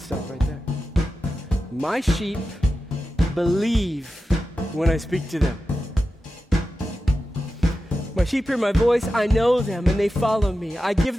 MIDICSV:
0, 0, Header, 1, 2, 480
1, 0, Start_track
1, 0, Tempo, 556586
1, 1307, Time_signature, 4, 2, 24, 8
1, 9536, End_track
2, 0, Start_track
2, 0, Title_t, "Drums"
2, 104, Note_on_c, 9, 62, 41
2, 104, Note_on_c, 9, 64, 91
2, 107, Note_on_c, 9, 46, 67
2, 191, Note_off_c, 9, 62, 0
2, 191, Note_off_c, 9, 64, 0
2, 193, Note_off_c, 9, 46, 0
2, 233, Note_on_c, 9, 42, 50
2, 319, Note_off_c, 9, 42, 0
2, 348, Note_on_c, 9, 63, 78
2, 351, Note_on_c, 9, 36, 110
2, 357, Note_on_c, 9, 42, 72
2, 434, Note_off_c, 9, 63, 0
2, 437, Note_off_c, 9, 36, 0
2, 443, Note_off_c, 9, 42, 0
2, 584, Note_on_c, 9, 62, 33
2, 584, Note_on_c, 9, 63, 78
2, 586, Note_on_c, 9, 46, 74
2, 670, Note_off_c, 9, 62, 0
2, 670, Note_off_c, 9, 63, 0
2, 673, Note_off_c, 9, 46, 0
2, 705, Note_on_c, 9, 42, 41
2, 791, Note_off_c, 9, 42, 0
2, 828, Note_on_c, 9, 36, 119
2, 831, Note_on_c, 9, 62, 35
2, 837, Note_on_c, 9, 38, 105
2, 837, Note_on_c, 9, 42, 68
2, 914, Note_off_c, 9, 36, 0
2, 917, Note_off_c, 9, 62, 0
2, 923, Note_off_c, 9, 42, 0
2, 924, Note_off_c, 9, 38, 0
2, 1067, Note_on_c, 9, 63, 76
2, 1067, Note_on_c, 9, 64, 77
2, 1070, Note_on_c, 9, 46, 56
2, 1075, Note_on_c, 9, 38, 31
2, 1154, Note_off_c, 9, 63, 0
2, 1154, Note_off_c, 9, 64, 0
2, 1156, Note_off_c, 9, 46, 0
2, 1161, Note_off_c, 9, 38, 0
2, 1189, Note_on_c, 9, 42, 50
2, 1275, Note_off_c, 9, 42, 0
2, 1302, Note_on_c, 9, 62, 32
2, 1302, Note_on_c, 9, 64, 71
2, 1307, Note_on_c, 9, 36, 92
2, 1309, Note_on_c, 9, 42, 61
2, 1388, Note_off_c, 9, 62, 0
2, 1388, Note_off_c, 9, 64, 0
2, 1394, Note_off_c, 9, 36, 0
2, 1395, Note_off_c, 9, 42, 0
2, 1548, Note_on_c, 9, 62, 36
2, 1552, Note_on_c, 9, 46, 76
2, 1634, Note_off_c, 9, 62, 0
2, 1638, Note_off_c, 9, 46, 0
2, 1665, Note_on_c, 9, 42, 48
2, 1751, Note_off_c, 9, 42, 0
2, 1790, Note_on_c, 9, 36, 111
2, 1790, Note_on_c, 9, 42, 72
2, 1791, Note_on_c, 9, 62, 36
2, 1797, Note_on_c, 9, 38, 108
2, 1876, Note_off_c, 9, 36, 0
2, 1876, Note_off_c, 9, 42, 0
2, 1877, Note_off_c, 9, 62, 0
2, 1884, Note_off_c, 9, 38, 0
2, 2023, Note_on_c, 9, 62, 39
2, 2023, Note_on_c, 9, 64, 82
2, 2026, Note_on_c, 9, 46, 72
2, 2109, Note_off_c, 9, 62, 0
2, 2109, Note_off_c, 9, 64, 0
2, 2113, Note_off_c, 9, 46, 0
2, 2149, Note_on_c, 9, 42, 51
2, 2236, Note_off_c, 9, 42, 0
2, 2267, Note_on_c, 9, 62, 36
2, 2267, Note_on_c, 9, 63, 76
2, 2273, Note_on_c, 9, 36, 123
2, 2278, Note_on_c, 9, 42, 77
2, 2353, Note_off_c, 9, 62, 0
2, 2353, Note_off_c, 9, 63, 0
2, 2359, Note_off_c, 9, 36, 0
2, 2364, Note_off_c, 9, 42, 0
2, 2509, Note_on_c, 9, 46, 74
2, 2510, Note_on_c, 9, 62, 33
2, 2510, Note_on_c, 9, 63, 74
2, 2596, Note_off_c, 9, 46, 0
2, 2596, Note_off_c, 9, 62, 0
2, 2596, Note_off_c, 9, 63, 0
2, 2623, Note_on_c, 9, 42, 40
2, 2710, Note_off_c, 9, 42, 0
2, 2747, Note_on_c, 9, 62, 34
2, 2751, Note_on_c, 9, 36, 121
2, 2761, Note_on_c, 9, 42, 71
2, 2762, Note_on_c, 9, 38, 113
2, 2833, Note_off_c, 9, 62, 0
2, 2837, Note_off_c, 9, 36, 0
2, 2847, Note_off_c, 9, 42, 0
2, 2848, Note_off_c, 9, 38, 0
2, 2983, Note_on_c, 9, 62, 32
2, 2983, Note_on_c, 9, 63, 65
2, 2983, Note_on_c, 9, 64, 69
2, 2998, Note_on_c, 9, 46, 58
2, 3070, Note_off_c, 9, 62, 0
2, 3070, Note_off_c, 9, 63, 0
2, 3070, Note_off_c, 9, 64, 0
2, 3085, Note_off_c, 9, 46, 0
2, 3115, Note_on_c, 9, 42, 49
2, 3201, Note_off_c, 9, 42, 0
2, 3232, Note_on_c, 9, 36, 90
2, 3237, Note_on_c, 9, 42, 60
2, 3319, Note_off_c, 9, 36, 0
2, 3323, Note_off_c, 9, 42, 0
2, 3478, Note_on_c, 9, 46, 66
2, 3565, Note_off_c, 9, 46, 0
2, 3593, Note_on_c, 9, 42, 47
2, 3679, Note_off_c, 9, 42, 0
2, 3709, Note_on_c, 9, 62, 34
2, 3713, Note_on_c, 9, 36, 99
2, 3714, Note_on_c, 9, 42, 70
2, 3721, Note_on_c, 9, 38, 127
2, 3795, Note_off_c, 9, 62, 0
2, 3799, Note_off_c, 9, 36, 0
2, 3801, Note_off_c, 9, 42, 0
2, 3808, Note_off_c, 9, 38, 0
2, 3947, Note_on_c, 9, 64, 94
2, 3952, Note_on_c, 9, 46, 71
2, 4033, Note_off_c, 9, 64, 0
2, 4039, Note_off_c, 9, 46, 0
2, 4074, Note_on_c, 9, 42, 47
2, 4160, Note_off_c, 9, 42, 0
2, 4187, Note_on_c, 9, 62, 36
2, 4187, Note_on_c, 9, 63, 82
2, 4193, Note_on_c, 9, 36, 123
2, 4195, Note_on_c, 9, 42, 75
2, 4274, Note_off_c, 9, 62, 0
2, 4274, Note_off_c, 9, 63, 0
2, 4279, Note_off_c, 9, 36, 0
2, 4282, Note_off_c, 9, 42, 0
2, 4430, Note_on_c, 9, 46, 69
2, 4430, Note_on_c, 9, 63, 66
2, 4516, Note_off_c, 9, 63, 0
2, 4517, Note_off_c, 9, 46, 0
2, 4542, Note_on_c, 9, 42, 38
2, 4629, Note_off_c, 9, 42, 0
2, 4668, Note_on_c, 9, 36, 127
2, 4674, Note_on_c, 9, 38, 120
2, 4674, Note_on_c, 9, 42, 64
2, 4755, Note_off_c, 9, 36, 0
2, 4760, Note_off_c, 9, 42, 0
2, 4761, Note_off_c, 9, 38, 0
2, 4910, Note_on_c, 9, 62, 30
2, 4910, Note_on_c, 9, 63, 79
2, 4910, Note_on_c, 9, 64, 74
2, 4911, Note_on_c, 9, 46, 61
2, 4996, Note_off_c, 9, 62, 0
2, 4996, Note_off_c, 9, 63, 0
2, 4996, Note_off_c, 9, 64, 0
2, 4997, Note_off_c, 9, 46, 0
2, 5027, Note_on_c, 9, 42, 50
2, 5114, Note_off_c, 9, 42, 0
2, 5146, Note_on_c, 9, 42, 65
2, 5147, Note_on_c, 9, 36, 102
2, 5233, Note_off_c, 9, 36, 0
2, 5233, Note_off_c, 9, 42, 0
2, 5383, Note_on_c, 9, 46, 72
2, 5394, Note_on_c, 9, 62, 38
2, 5469, Note_off_c, 9, 46, 0
2, 5480, Note_off_c, 9, 62, 0
2, 5493, Note_on_c, 9, 42, 47
2, 5579, Note_off_c, 9, 42, 0
2, 5619, Note_on_c, 9, 42, 76
2, 5624, Note_on_c, 9, 36, 100
2, 5627, Note_on_c, 9, 38, 112
2, 5633, Note_on_c, 9, 62, 35
2, 5706, Note_off_c, 9, 42, 0
2, 5710, Note_off_c, 9, 36, 0
2, 5713, Note_off_c, 9, 38, 0
2, 5720, Note_off_c, 9, 62, 0
2, 5858, Note_on_c, 9, 46, 79
2, 5869, Note_on_c, 9, 64, 84
2, 5944, Note_off_c, 9, 46, 0
2, 5955, Note_off_c, 9, 64, 0
2, 5978, Note_on_c, 9, 42, 53
2, 6064, Note_off_c, 9, 42, 0
2, 6102, Note_on_c, 9, 42, 76
2, 6104, Note_on_c, 9, 36, 120
2, 6106, Note_on_c, 9, 63, 82
2, 6188, Note_off_c, 9, 42, 0
2, 6190, Note_off_c, 9, 36, 0
2, 6193, Note_off_c, 9, 63, 0
2, 6335, Note_on_c, 9, 46, 74
2, 6345, Note_on_c, 9, 62, 35
2, 6345, Note_on_c, 9, 63, 69
2, 6421, Note_off_c, 9, 46, 0
2, 6432, Note_off_c, 9, 62, 0
2, 6432, Note_off_c, 9, 63, 0
2, 6451, Note_on_c, 9, 42, 44
2, 6537, Note_off_c, 9, 42, 0
2, 6581, Note_on_c, 9, 36, 127
2, 6585, Note_on_c, 9, 38, 125
2, 6585, Note_on_c, 9, 42, 64
2, 6588, Note_on_c, 9, 62, 34
2, 6667, Note_off_c, 9, 36, 0
2, 6671, Note_off_c, 9, 42, 0
2, 6672, Note_off_c, 9, 38, 0
2, 6674, Note_off_c, 9, 62, 0
2, 6821, Note_on_c, 9, 46, 60
2, 6823, Note_on_c, 9, 62, 32
2, 6823, Note_on_c, 9, 63, 70
2, 6823, Note_on_c, 9, 64, 77
2, 6907, Note_off_c, 9, 46, 0
2, 6909, Note_off_c, 9, 62, 0
2, 6909, Note_off_c, 9, 63, 0
2, 6909, Note_off_c, 9, 64, 0
2, 6941, Note_on_c, 9, 42, 50
2, 7027, Note_off_c, 9, 42, 0
2, 7058, Note_on_c, 9, 42, 65
2, 7062, Note_on_c, 9, 36, 98
2, 7064, Note_on_c, 9, 62, 34
2, 7144, Note_off_c, 9, 42, 0
2, 7148, Note_off_c, 9, 36, 0
2, 7150, Note_off_c, 9, 62, 0
2, 7300, Note_on_c, 9, 46, 72
2, 7312, Note_on_c, 9, 62, 38
2, 7386, Note_off_c, 9, 46, 0
2, 7398, Note_off_c, 9, 62, 0
2, 7414, Note_on_c, 9, 42, 47
2, 7500, Note_off_c, 9, 42, 0
2, 7543, Note_on_c, 9, 42, 66
2, 7544, Note_on_c, 9, 36, 120
2, 7550, Note_on_c, 9, 38, 127
2, 7556, Note_on_c, 9, 62, 41
2, 7629, Note_off_c, 9, 42, 0
2, 7630, Note_off_c, 9, 36, 0
2, 7636, Note_off_c, 9, 38, 0
2, 7642, Note_off_c, 9, 62, 0
2, 7777, Note_on_c, 9, 46, 73
2, 7786, Note_on_c, 9, 62, 43
2, 7786, Note_on_c, 9, 64, 90
2, 7864, Note_off_c, 9, 46, 0
2, 7872, Note_off_c, 9, 62, 0
2, 7872, Note_off_c, 9, 64, 0
2, 7901, Note_on_c, 9, 42, 57
2, 7987, Note_off_c, 9, 42, 0
2, 8023, Note_on_c, 9, 42, 73
2, 8025, Note_on_c, 9, 36, 127
2, 8034, Note_on_c, 9, 63, 79
2, 8109, Note_off_c, 9, 42, 0
2, 8112, Note_off_c, 9, 36, 0
2, 8120, Note_off_c, 9, 63, 0
2, 8259, Note_on_c, 9, 46, 66
2, 8274, Note_on_c, 9, 63, 78
2, 8345, Note_off_c, 9, 46, 0
2, 8360, Note_off_c, 9, 63, 0
2, 8371, Note_on_c, 9, 42, 42
2, 8457, Note_off_c, 9, 42, 0
2, 8505, Note_on_c, 9, 36, 127
2, 8509, Note_on_c, 9, 38, 110
2, 8509, Note_on_c, 9, 42, 65
2, 8591, Note_off_c, 9, 36, 0
2, 8595, Note_off_c, 9, 42, 0
2, 8596, Note_off_c, 9, 38, 0
2, 8749, Note_on_c, 9, 46, 57
2, 8759, Note_on_c, 9, 62, 33
2, 8759, Note_on_c, 9, 63, 79
2, 8759, Note_on_c, 9, 64, 74
2, 8835, Note_off_c, 9, 46, 0
2, 8845, Note_off_c, 9, 62, 0
2, 8845, Note_off_c, 9, 63, 0
2, 8845, Note_off_c, 9, 64, 0
2, 8869, Note_on_c, 9, 42, 55
2, 8955, Note_off_c, 9, 42, 0
2, 8985, Note_on_c, 9, 42, 64
2, 8986, Note_on_c, 9, 36, 101
2, 9071, Note_off_c, 9, 42, 0
2, 9072, Note_off_c, 9, 36, 0
2, 9227, Note_on_c, 9, 46, 83
2, 9314, Note_off_c, 9, 46, 0
2, 9340, Note_on_c, 9, 42, 48
2, 9426, Note_off_c, 9, 42, 0
2, 9465, Note_on_c, 9, 42, 67
2, 9468, Note_on_c, 9, 36, 106
2, 9472, Note_on_c, 9, 38, 120
2, 9478, Note_on_c, 9, 62, 36
2, 9536, Note_off_c, 9, 36, 0
2, 9536, Note_off_c, 9, 38, 0
2, 9536, Note_off_c, 9, 42, 0
2, 9536, Note_off_c, 9, 62, 0
2, 9536, End_track
0, 0, End_of_file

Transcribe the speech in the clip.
stop right there. My sheep believe when I speak to them. My sheep hear my voice, I know them, and they follow me. I give